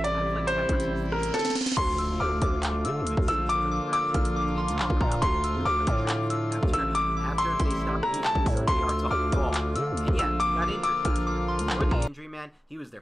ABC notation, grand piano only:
X:1
M:4/4
L:1/8
Q:1/4=139
K:Dm
V:1 name="Grand piano"
d2 c2 z B A z | c'2 d'4- d' e' | d'2 d'6 | c'2 d'4- d' e' |
d'2 c'2 z b a z | c'2 d'4- d' e' | d'2 d'6 |]